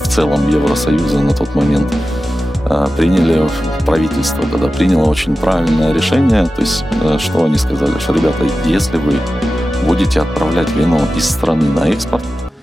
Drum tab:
HH |xxoxxxoxxxoxxxox|x-oxxxoxxxoxxxox|xxoxxxoxxxoxxxox|x-oxxxoxxxoxxxox|
SD |----o-----o-o---|----o-----o-o---|----o-----o-o---|----o-----o-o---|
BD |o-------o-------|o-------o-------|o-------o-------|o-------o-------|

HH |xxoxxxoxxxoxxxox|
SD |----o-----o-o---|
BD |o-------o-------|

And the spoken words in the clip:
целом Евросоюза на тот момент, а, приняли, правительство тогда приняло очень правильное решение. То есть, э, что они сказали? Что, ребята, если вы будете отправлять вино из страны на экспорт,